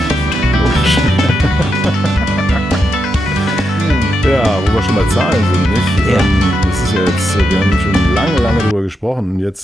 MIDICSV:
0, 0, Header, 1, 5, 480
1, 0, Start_track
1, 0, Tempo, 436047
1, 1548, Time_signature, 4, 2, 24, 8
1, 9588, End_track
2, 0, Start_track
2, 0, Title_t, "Clean electric guitar"
2, 0, Program_c, 0, 27
2, 112, Note_on_c, 0, 67, 81
2, 348, Note_off_c, 0, 67, 0
2, 348, Note_on_c, 0, 71, 68
2, 468, Note_on_c, 0, 66, 80
2, 469, Note_off_c, 0, 71, 0
2, 585, Note_off_c, 0, 66, 0
2, 589, Note_on_c, 0, 67, 90
2, 827, Note_off_c, 0, 67, 0
2, 827, Note_on_c, 0, 69, 85
2, 944, Note_on_c, 0, 71, 80
2, 948, Note_off_c, 0, 69, 0
2, 1189, Note_off_c, 0, 71, 0
2, 1189, Note_on_c, 0, 74, 77
2, 1305, Note_off_c, 0, 74, 0
2, 1310, Note_on_c, 0, 69, 78
2, 1420, Note_off_c, 0, 69, 0
2, 1424, Note_on_c, 0, 71, 71
2, 1545, Note_on_c, 0, 66, 85
2, 1546, Note_off_c, 0, 71, 0
2, 1658, Note_on_c, 0, 71, 61
2, 1666, Note_off_c, 0, 66, 0
2, 1776, Note_off_c, 0, 71, 0
2, 1776, Note_on_c, 0, 67, 73
2, 1894, Note_off_c, 0, 67, 0
2, 1898, Note_on_c, 0, 71, 70
2, 2022, Note_off_c, 0, 71, 0
2, 2023, Note_on_c, 0, 66, 73
2, 2137, Note_off_c, 0, 66, 0
2, 2137, Note_on_c, 0, 69, 62
2, 2382, Note_off_c, 0, 69, 0
2, 2393, Note_on_c, 0, 71, 69
2, 2620, Note_off_c, 0, 71, 0
2, 2624, Note_on_c, 0, 74, 68
2, 2745, Note_off_c, 0, 74, 0
2, 2745, Note_on_c, 0, 76, 80
2, 2986, Note_off_c, 0, 76, 0
2, 2986, Note_on_c, 0, 74, 73
2, 3226, Note_off_c, 0, 74, 0
2, 3230, Note_on_c, 0, 69, 72
2, 3344, Note_off_c, 0, 69, 0
2, 3344, Note_on_c, 0, 71, 64
2, 3465, Note_off_c, 0, 71, 0
2, 3472, Note_on_c, 0, 66, 84
2, 3589, Note_off_c, 0, 66, 0
2, 3590, Note_on_c, 0, 71, 66
2, 3703, Note_on_c, 0, 67, 67
2, 3708, Note_off_c, 0, 71, 0
2, 3825, Note_off_c, 0, 67, 0
2, 3825, Note_on_c, 0, 71, 71
2, 3941, Note_on_c, 0, 66, 76
2, 3945, Note_off_c, 0, 71, 0
2, 4057, Note_off_c, 0, 66, 0
2, 4061, Note_on_c, 0, 69, 66
2, 4295, Note_on_c, 0, 71, 72
2, 4304, Note_off_c, 0, 69, 0
2, 4541, Note_off_c, 0, 71, 0
2, 4546, Note_on_c, 0, 74, 72
2, 4657, Note_off_c, 0, 74, 0
2, 4661, Note_on_c, 0, 76, 80
2, 4897, Note_off_c, 0, 76, 0
2, 4897, Note_on_c, 0, 74, 76
2, 5134, Note_on_c, 0, 69, 75
2, 5142, Note_off_c, 0, 74, 0
2, 5254, Note_off_c, 0, 69, 0
2, 5258, Note_on_c, 0, 71, 71
2, 5379, Note_on_c, 0, 66, 84
2, 5383, Note_off_c, 0, 71, 0
2, 5501, Note_on_c, 0, 71, 65
2, 5503, Note_off_c, 0, 66, 0
2, 5620, Note_off_c, 0, 71, 0
2, 5620, Note_on_c, 0, 69, 70
2, 5732, Note_on_c, 0, 72, 68
2, 5744, Note_off_c, 0, 69, 0
2, 5855, Note_on_c, 0, 66, 81
2, 5860, Note_off_c, 0, 72, 0
2, 5973, Note_off_c, 0, 66, 0
2, 5977, Note_on_c, 0, 69, 68
2, 6223, Note_off_c, 0, 69, 0
2, 6226, Note_on_c, 0, 71, 70
2, 6463, Note_off_c, 0, 71, 0
2, 6463, Note_on_c, 0, 74, 70
2, 6579, Note_off_c, 0, 74, 0
2, 6584, Note_on_c, 0, 76, 81
2, 6815, Note_off_c, 0, 76, 0
2, 6820, Note_on_c, 0, 74, 78
2, 7061, Note_on_c, 0, 69, 74
2, 7064, Note_off_c, 0, 74, 0
2, 7181, Note_off_c, 0, 69, 0
2, 7186, Note_on_c, 0, 71, 68
2, 7305, Note_on_c, 0, 66, 86
2, 7308, Note_off_c, 0, 71, 0
2, 7424, Note_on_c, 0, 71, 57
2, 7427, Note_off_c, 0, 66, 0
2, 7537, Note_off_c, 0, 71, 0
2, 7537, Note_on_c, 0, 69, 64
2, 7664, Note_off_c, 0, 69, 0
2, 7665, Note_on_c, 0, 72, 72
2, 7777, Note_on_c, 0, 66, 77
2, 7788, Note_off_c, 0, 72, 0
2, 7900, Note_off_c, 0, 66, 0
2, 7900, Note_on_c, 0, 69, 69
2, 8142, Note_on_c, 0, 71, 68
2, 8145, Note_off_c, 0, 69, 0
2, 8381, Note_off_c, 0, 71, 0
2, 8385, Note_on_c, 0, 74, 66
2, 8490, Note_off_c, 0, 74, 0
2, 8495, Note_on_c, 0, 76, 82
2, 8735, Note_off_c, 0, 76, 0
2, 8739, Note_on_c, 0, 74, 82
2, 8985, Note_on_c, 0, 69, 72
2, 8986, Note_off_c, 0, 74, 0
2, 9102, Note_off_c, 0, 69, 0
2, 9102, Note_on_c, 0, 71, 66
2, 9215, Note_on_c, 0, 66, 84
2, 9227, Note_off_c, 0, 71, 0
2, 9339, Note_on_c, 0, 71, 65
2, 9344, Note_off_c, 0, 66, 0
2, 9460, Note_off_c, 0, 71, 0
2, 9464, Note_on_c, 0, 67, 67
2, 9581, Note_off_c, 0, 67, 0
2, 9588, End_track
3, 0, Start_track
3, 0, Title_t, "Clean electric guitar"
3, 0, Program_c, 1, 27
3, 0, Note_on_c, 1, 40, 84
3, 0, Note_on_c, 1, 62, 65
3, 0, Note_on_c, 1, 64, 59
3, 109, Note_on_c, 1, 52, 67
3, 116, Note_on_c, 1, 55, 70
3, 592, Note_off_c, 1, 64, 0
3, 605, Note_on_c, 1, 64, 69
3, 826, Note_off_c, 1, 55, 0
3, 830, Note_on_c, 1, 47, 65
3, 839, Note_on_c, 1, 55, 61
3, 1057, Note_off_c, 1, 62, 0
3, 1070, Note_on_c, 1, 62, 66
3, 1303, Note_off_c, 1, 55, 0
3, 1316, Note_on_c, 1, 55, 66
3, 1517, Note_off_c, 1, 52, 0
3, 1519, Note_off_c, 1, 47, 0
3, 1520, Note_off_c, 1, 62, 0
3, 1545, Note_off_c, 1, 40, 0
3, 1549, Note_on_c, 1, 43, 73
3, 1552, Note_off_c, 1, 64, 0
3, 1556, Note_on_c, 1, 66, 65
3, 1786, Note_on_c, 1, 50, 53
3, 2017, Note_off_c, 1, 55, 0
3, 2021, Note_on_c, 1, 59, 56
3, 2270, Note_on_c, 1, 62, 57
3, 2488, Note_off_c, 1, 50, 0
3, 2501, Note_on_c, 1, 50, 62
3, 2734, Note_off_c, 1, 59, 0
3, 2747, Note_on_c, 1, 59, 53
3, 2973, Note_off_c, 1, 50, 0
3, 2986, Note_on_c, 1, 50, 58
3, 3221, Note_off_c, 1, 59, 0
3, 3234, Note_on_c, 1, 59, 55
3, 3438, Note_off_c, 1, 43, 0
3, 3441, Note_off_c, 1, 59, 0
3, 3464, Note_on_c, 1, 43, 70
3, 3468, Note_off_c, 1, 66, 0
3, 3472, Note_on_c, 1, 66, 63
3, 3694, Note_off_c, 1, 50, 0
3, 3707, Note_on_c, 1, 50, 60
3, 3951, Note_on_c, 1, 59, 56
3, 4188, Note_off_c, 1, 62, 0
3, 4192, Note_on_c, 1, 62, 57
3, 4419, Note_off_c, 1, 50, 0
3, 4432, Note_on_c, 1, 50, 61
3, 4664, Note_on_c, 1, 45, 60
3, 4892, Note_off_c, 1, 43, 0
3, 4905, Note_off_c, 1, 45, 0
3, 4906, Note_on_c, 1, 43, 63
3, 5121, Note_off_c, 1, 59, 0
3, 5142, Note_off_c, 1, 43, 0
3, 5147, Note_on_c, 1, 42, 72
3, 5153, Note_off_c, 1, 66, 0
3, 5157, Note_on_c, 1, 66, 63
3, 5370, Note_off_c, 1, 50, 0
3, 5383, Note_on_c, 1, 50, 68
3, 5633, Note_on_c, 1, 57, 60
3, 5865, Note_off_c, 1, 62, 0
3, 5869, Note_on_c, 1, 60, 59
3, 6090, Note_off_c, 1, 50, 0
3, 6104, Note_on_c, 1, 50, 64
3, 6349, Note_off_c, 1, 57, 0
3, 6353, Note_on_c, 1, 57, 58
3, 6572, Note_off_c, 1, 50, 0
3, 6585, Note_on_c, 1, 50, 58
3, 6831, Note_off_c, 1, 57, 0
3, 6845, Note_on_c, 1, 57, 58
3, 7040, Note_off_c, 1, 42, 0
3, 7041, Note_off_c, 1, 60, 0
3, 7048, Note_off_c, 1, 57, 0
3, 7070, Note_on_c, 1, 42, 73
3, 7076, Note_off_c, 1, 66, 0
3, 7080, Note_on_c, 1, 66, 64
3, 7304, Note_off_c, 1, 50, 0
3, 7318, Note_on_c, 1, 50, 66
3, 7564, Note_on_c, 1, 57, 54
3, 7796, Note_on_c, 1, 60, 64
3, 8016, Note_off_c, 1, 50, 0
3, 8029, Note_on_c, 1, 50, 68
3, 8267, Note_off_c, 1, 57, 0
3, 8281, Note_on_c, 1, 57, 59
3, 8490, Note_off_c, 1, 50, 0
3, 8504, Note_on_c, 1, 50, 58
3, 8744, Note_off_c, 1, 57, 0
3, 8757, Note_on_c, 1, 57, 59
3, 8964, Note_off_c, 1, 42, 0
3, 8966, Note_off_c, 1, 57, 0
3, 8967, Note_off_c, 1, 60, 0
3, 8987, Note_on_c, 1, 42, 73
3, 8989, Note_off_c, 1, 66, 0
3, 8994, Note_on_c, 1, 64, 59
3, 9111, Note_off_c, 1, 64, 0
3, 9111, Note_on_c, 1, 66, 49
3, 9203, Note_off_c, 1, 42, 0
3, 9223, Note_off_c, 1, 66, 0
3, 9230, Note_on_c, 1, 43, 69
3, 9237, Note_on_c, 1, 66, 66
3, 9455, Note_off_c, 1, 50, 0
3, 9468, Note_on_c, 1, 50, 60
3, 9588, Note_off_c, 1, 43, 0
3, 9588, Note_off_c, 1, 50, 0
3, 9588, Note_off_c, 1, 66, 0
3, 9588, End_track
4, 0, Start_track
4, 0, Title_t, "Fingered electric bass"
4, 0, Program_c, 2, 33
4, 109, Note_on_c, 2, 38, 91
4, 298, Note_off_c, 2, 38, 0
4, 475, Note_on_c, 2, 35, 83
4, 755, Note_off_c, 2, 35, 0
4, 825, Note_on_c, 2, 38, 94
4, 1109, Note_off_c, 2, 38, 0
4, 1182, Note_on_c, 2, 42, 87
4, 1467, Note_off_c, 2, 42, 0
4, 1541, Note_on_c, 2, 43, 86
4, 1638, Note_off_c, 2, 43, 0
4, 1665, Note_on_c, 2, 38, 92
4, 1760, Note_off_c, 2, 38, 0
4, 1781, Note_on_c, 2, 43, 74
4, 1877, Note_off_c, 2, 43, 0
4, 2020, Note_on_c, 2, 43, 81
4, 2400, Note_off_c, 2, 43, 0
4, 2497, Note_on_c, 2, 43, 80
4, 2878, Note_off_c, 2, 43, 0
4, 2979, Note_on_c, 2, 42, 73
4, 3170, Note_off_c, 2, 42, 0
4, 3456, Note_on_c, 2, 43, 85
4, 3554, Note_off_c, 2, 43, 0
4, 3590, Note_on_c, 2, 38, 90
4, 3683, Note_off_c, 2, 38, 0
4, 3701, Note_on_c, 2, 43, 75
4, 3798, Note_off_c, 2, 43, 0
4, 3948, Note_on_c, 2, 43, 84
4, 4325, Note_off_c, 2, 43, 0
4, 4420, Note_on_c, 2, 43, 75
4, 4800, Note_off_c, 2, 43, 0
4, 4903, Note_on_c, 2, 42, 84
4, 4999, Note_off_c, 2, 42, 0
4, 5139, Note_on_c, 2, 42, 84
4, 5425, Note_off_c, 2, 42, 0
4, 5494, Note_on_c, 2, 33, 91
4, 5594, Note_off_c, 2, 33, 0
4, 5617, Note_on_c, 2, 42, 75
4, 5716, Note_off_c, 2, 42, 0
4, 5856, Note_on_c, 2, 42, 80
4, 6239, Note_off_c, 2, 42, 0
4, 6337, Note_on_c, 2, 42, 82
4, 6720, Note_off_c, 2, 42, 0
4, 6826, Note_on_c, 2, 36, 78
4, 7016, Note_off_c, 2, 36, 0
4, 7298, Note_on_c, 2, 42, 88
4, 7397, Note_off_c, 2, 42, 0
4, 7427, Note_on_c, 2, 33, 101
4, 7522, Note_off_c, 2, 33, 0
4, 7549, Note_on_c, 2, 42, 74
4, 7644, Note_off_c, 2, 42, 0
4, 7787, Note_on_c, 2, 42, 80
4, 8166, Note_off_c, 2, 42, 0
4, 8262, Note_on_c, 2, 42, 85
4, 8644, Note_off_c, 2, 42, 0
4, 8746, Note_on_c, 2, 38, 83
4, 8938, Note_off_c, 2, 38, 0
4, 9222, Note_on_c, 2, 43, 91
4, 9321, Note_off_c, 2, 43, 0
4, 9344, Note_on_c, 2, 38, 100
4, 9442, Note_off_c, 2, 38, 0
4, 9463, Note_on_c, 2, 43, 69
4, 9561, Note_off_c, 2, 43, 0
4, 9588, End_track
5, 0, Start_track
5, 0, Title_t, "Drums"
5, 107, Note_on_c, 9, 51, 79
5, 117, Note_on_c, 9, 38, 101
5, 217, Note_off_c, 9, 51, 0
5, 227, Note_off_c, 9, 38, 0
5, 353, Note_on_c, 9, 51, 70
5, 362, Note_on_c, 9, 38, 41
5, 463, Note_off_c, 9, 51, 0
5, 473, Note_off_c, 9, 38, 0
5, 586, Note_on_c, 9, 48, 61
5, 696, Note_off_c, 9, 48, 0
5, 715, Note_on_c, 9, 38, 57
5, 825, Note_off_c, 9, 38, 0
5, 943, Note_on_c, 9, 47, 67
5, 1054, Note_off_c, 9, 47, 0
5, 1070, Note_on_c, 9, 38, 82
5, 1180, Note_off_c, 9, 38, 0
5, 1306, Note_on_c, 9, 38, 100
5, 1415, Note_on_c, 9, 43, 91
5, 1416, Note_off_c, 9, 38, 0
5, 1525, Note_off_c, 9, 43, 0
5, 1540, Note_on_c, 9, 36, 108
5, 1542, Note_on_c, 9, 51, 83
5, 1651, Note_off_c, 9, 36, 0
5, 1652, Note_off_c, 9, 51, 0
5, 1783, Note_on_c, 9, 51, 58
5, 1893, Note_off_c, 9, 51, 0
5, 1914, Note_on_c, 9, 38, 33
5, 2023, Note_on_c, 9, 51, 78
5, 2024, Note_off_c, 9, 38, 0
5, 2033, Note_on_c, 9, 38, 99
5, 2133, Note_off_c, 9, 51, 0
5, 2143, Note_off_c, 9, 38, 0
5, 2261, Note_on_c, 9, 51, 57
5, 2271, Note_on_c, 9, 38, 34
5, 2371, Note_off_c, 9, 51, 0
5, 2379, Note_on_c, 9, 36, 71
5, 2381, Note_off_c, 9, 38, 0
5, 2489, Note_off_c, 9, 36, 0
5, 2500, Note_on_c, 9, 51, 78
5, 2610, Note_off_c, 9, 51, 0
5, 2738, Note_on_c, 9, 36, 74
5, 2739, Note_on_c, 9, 51, 52
5, 2849, Note_off_c, 9, 36, 0
5, 2849, Note_off_c, 9, 51, 0
5, 2979, Note_on_c, 9, 51, 74
5, 2989, Note_on_c, 9, 38, 91
5, 3090, Note_off_c, 9, 51, 0
5, 3099, Note_off_c, 9, 38, 0
5, 3099, Note_on_c, 9, 36, 77
5, 3209, Note_off_c, 9, 36, 0
5, 3218, Note_on_c, 9, 51, 56
5, 3328, Note_off_c, 9, 51, 0
5, 3458, Note_on_c, 9, 36, 101
5, 3458, Note_on_c, 9, 51, 76
5, 3568, Note_off_c, 9, 51, 0
5, 3569, Note_off_c, 9, 36, 0
5, 3696, Note_on_c, 9, 51, 53
5, 3806, Note_off_c, 9, 51, 0
5, 3825, Note_on_c, 9, 38, 33
5, 3935, Note_off_c, 9, 38, 0
5, 3940, Note_on_c, 9, 51, 71
5, 3950, Note_on_c, 9, 38, 102
5, 4050, Note_off_c, 9, 51, 0
5, 4060, Note_off_c, 9, 38, 0
5, 4179, Note_on_c, 9, 51, 55
5, 4289, Note_off_c, 9, 51, 0
5, 4297, Note_on_c, 9, 36, 74
5, 4407, Note_off_c, 9, 36, 0
5, 4419, Note_on_c, 9, 51, 69
5, 4529, Note_off_c, 9, 51, 0
5, 4653, Note_on_c, 9, 51, 58
5, 4657, Note_on_c, 9, 36, 74
5, 4763, Note_off_c, 9, 51, 0
5, 4767, Note_off_c, 9, 36, 0
5, 4897, Note_on_c, 9, 51, 76
5, 4907, Note_on_c, 9, 38, 96
5, 5008, Note_off_c, 9, 51, 0
5, 5017, Note_off_c, 9, 38, 0
5, 5136, Note_on_c, 9, 51, 59
5, 5138, Note_on_c, 9, 36, 107
5, 5246, Note_off_c, 9, 51, 0
5, 5248, Note_off_c, 9, 36, 0
5, 5376, Note_on_c, 9, 51, 74
5, 5486, Note_off_c, 9, 51, 0
5, 5618, Note_on_c, 9, 51, 60
5, 5728, Note_off_c, 9, 51, 0
5, 5854, Note_on_c, 9, 51, 77
5, 5864, Note_on_c, 9, 38, 98
5, 5964, Note_off_c, 9, 51, 0
5, 5974, Note_off_c, 9, 38, 0
5, 6099, Note_on_c, 9, 51, 68
5, 6209, Note_off_c, 9, 51, 0
5, 6218, Note_on_c, 9, 36, 71
5, 6328, Note_off_c, 9, 36, 0
5, 6333, Note_on_c, 9, 51, 77
5, 6444, Note_off_c, 9, 51, 0
5, 6577, Note_on_c, 9, 36, 74
5, 6578, Note_on_c, 9, 51, 59
5, 6687, Note_off_c, 9, 36, 0
5, 6688, Note_off_c, 9, 51, 0
5, 6816, Note_on_c, 9, 51, 78
5, 6826, Note_on_c, 9, 38, 96
5, 6926, Note_off_c, 9, 51, 0
5, 6936, Note_off_c, 9, 38, 0
5, 6939, Note_on_c, 9, 36, 77
5, 6947, Note_on_c, 9, 38, 36
5, 7050, Note_off_c, 9, 36, 0
5, 7056, Note_on_c, 9, 51, 67
5, 7058, Note_off_c, 9, 38, 0
5, 7066, Note_on_c, 9, 38, 36
5, 7166, Note_off_c, 9, 51, 0
5, 7176, Note_off_c, 9, 38, 0
5, 7294, Note_on_c, 9, 51, 77
5, 7299, Note_on_c, 9, 36, 101
5, 7404, Note_off_c, 9, 51, 0
5, 7409, Note_off_c, 9, 36, 0
5, 7542, Note_on_c, 9, 51, 60
5, 7652, Note_off_c, 9, 51, 0
5, 7776, Note_on_c, 9, 51, 73
5, 7786, Note_on_c, 9, 38, 102
5, 7886, Note_off_c, 9, 51, 0
5, 7896, Note_off_c, 9, 38, 0
5, 8019, Note_on_c, 9, 51, 56
5, 8129, Note_off_c, 9, 51, 0
5, 8141, Note_on_c, 9, 36, 77
5, 8251, Note_off_c, 9, 36, 0
5, 8263, Note_on_c, 9, 51, 70
5, 8373, Note_off_c, 9, 51, 0
5, 8503, Note_on_c, 9, 36, 76
5, 8508, Note_on_c, 9, 51, 51
5, 8614, Note_off_c, 9, 36, 0
5, 8618, Note_off_c, 9, 51, 0
5, 8742, Note_on_c, 9, 51, 70
5, 8752, Note_on_c, 9, 38, 94
5, 8852, Note_off_c, 9, 51, 0
5, 8861, Note_on_c, 9, 36, 77
5, 8862, Note_off_c, 9, 38, 0
5, 8971, Note_off_c, 9, 36, 0
5, 8987, Note_on_c, 9, 51, 60
5, 9097, Note_off_c, 9, 51, 0
5, 9223, Note_on_c, 9, 36, 111
5, 9224, Note_on_c, 9, 51, 78
5, 9333, Note_off_c, 9, 36, 0
5, 9334, Note_off_c, 9, 51, 0
5, 9465, Note_on_c, 9, 51, 61
5, 9575, Note_off_c, 9, 51, 0
5, 9588, End_track
0, 0, End_of_file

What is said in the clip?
Logisch. Ja, wo wir schon bei Zahlen sind, nicht? Ja. Ähm, es ist ja jetzt, äh, wir haben schon lange, lange drüber gesprochen und jetzt